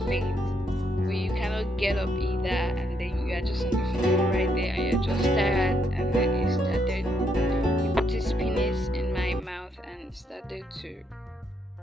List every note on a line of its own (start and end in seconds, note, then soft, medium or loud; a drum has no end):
0.00 0.21 F#3 medium
0.00 0.07 A4 medium
0.06 0.65 F#1 medium
0.06 0.97 F#2 medium
0.06 0.21 B4 medium
0.21 1.43 F#3 soft
0.21 0.36 A4 medium
0.37 0.67 G4 medium
0.68 0.97 F#1 medium
0.68 1.29 F#4 medium
0.97 1.27 F#2 medium
0.97 1.13 G2 medium
1.14 1.29 A2 medium
1.28 1.86 B1 medium
1.28 2.50 B2 medium
1.28 1.44 A4 medium
1.43 2.65 F#3 medium
1.43 1.74 G4 medium
1.90 2.19 B1 medium
1.90 2.05 F#4 medium
2.07 2.51 F#4 medium
2.21 2.49 B1 medium
2.50 3.08 B1 medium
2.50 4.01 B2 medium
2.50 3.59 B4 medium
2.65 3.70 F#3 medium
3.12 3.41 B1 medium
3.12 3.71 D4 soft
3.42 3.71 B1 medium
3.42 3.72 A3 soft
3.60 3.73 B4 medium
3.72 4.01 B1 medium
3.72 3.94 A4 loud
3.72 muted nylon-string guitar stroke medium
3.93 3.97 F#3 medium
3.93 3.97 B3 soft
3.93 3.98 D4 medium
3.93 3.98 F#4 medium
3.98 4.02 F#3 medium
3.98 4.02 B3 medium
3.98 4.02 D4 medium
3.98 4.02 F#4 medium
4.02 4.31 F#2 medium
4.02 4.31 B2 medium
4.02 4.32 F#3 medium
4.02 4.32 B3 medium
4.02 4.33 D4 loud
4.02 4.18 F#4 medium
4.18 4.32 G4 medium
4.32 4.90 B1 medium
4.32 4.47 B2 medium
4.32 4.47 F#3 medium
4.32 4.47 B3 medium
4.32 4.48 D4 medium
4.32 4.46 F#4 medium
4.48 4.61 B3 soft
4.48 4.62 D4 soft
4.48 4.62 F#4 medium
4.62 muted nylon-string guitar stroke medium
4.77 4.93 B3 soft
4.77 4.93 D4 medium
4.77 4.92 F#4 medium
4.92 5.22 F#1 medium
4.92 5.07 G4 medium
4.92 muted nylon-string guitar stroke medium
5.08 5.12 F#3 medium
5.08 5.13 B3 medium
5.08 5.14 C#4 medium
5.08 5.14 F#4 medium
5.08 5.14 A4 medium
5.13 5.17 F#3 medium
5.13 5.17 B3 medium
5.13 5.18 C#4 medium
5.13 5.18 F#4 medium
5.18 5.22 F#3 medium
5.18 5.22 B3 medium
5.18 5.23 C#4 medium
5.18 5.22 F#4 medium
5.23 5.52 C#2 medium
5.23 5.52 B2 medium
5.23 5.52 F#3 medium
5.23 5.53 B3 medium
5.23 5.53 C#4 medium
5.23 5.53 F#4 medium
5.53 6.11 F#1 medium
5.53 5.68 B2 medium
5.53 5.68 F#3 medium
5.53 5.68 B3 medium
5.53 5.68 C#4 medium
5.53 5.67 F#4 medium
5.68 5.83 B3 soft
5.68 5.83 C#4 soft
5.68 5.83 F#4 medium
5.83 muted nylon-string guitar stroke medium
5.98 6.13 B3 soft
5.98 6.13 C#4 medium
5.98 6.13 F#4 medium
6.12 6.42 B1 loud
6.12 6.43 B2 medium
6.12 6.43 F#3 medium
6.12 6.43 B3 medium
6.12 6.43 D4 medium
6.12 6.42 F#4 medium
6.12 6.43 B4 loud
6.43 6.72 F#2 medium
6.43 6.74 B3 soft
6.43 6.74 D4 medium
6.43 6.58 F#4 medium
6.59 6.73 C#5 medium
6.74 7.31 B1 medium
6.74 6.89 B4 medium
6.74 muted nylon-string guitar stroke medium
6.89 7.06 A4 medium
7.03 7.18 F#3 medium
7.03 7.19 B3 medium
7.03 7.19 D4 medium
7.03 7.18 F#4 medium
7.19 7.35 B3 soft
7.19 7.34 D4 medium
7.19 7.26 F#4 medium
7.27 7.34 G4 medium
7.34 7.63 A1 medium
7.34 7.64 C#3 medium
7.34 7.63 E3 medium
7.34 7.65 A3 medium
7.34 7.64 C#4 medium
7.34 7.49 F#4 medium
7.49 7.64 G4 medium
7.63 7.93 E2 medium
7.63 7.94 A3 soft
7.63 7.94 C#4 medium
7.63 7.93 F#4 medium
7.63 7.78 A4 medium
7.78 7.95 G4 medium
7.94 8.24 A1 medium
7.94 8.25 F#4 medium
7.94 muted nylon-string guitar stroke medium
8.24 8.39 A1 medium
8.24 8.39 E3 medium
8.24 8.40 A3 medium
8.24 8.39 C#4 medium
8.24 8.38 F#4 medium
8.40 8.55 B1 medium
8.40 8.56 A3 soft
8.40 8.55 C#4 soft
8.40 8.55 F#4 medium
8.54 8.85 B1 medium
8.54 9.41 B2 medium
8.54 9.17 B4 loud
8.87 9.15 B1 medium
9.17 9.41 B1 medium
9.17 9.31 F#4 medium
9.31 9.41 G4 medium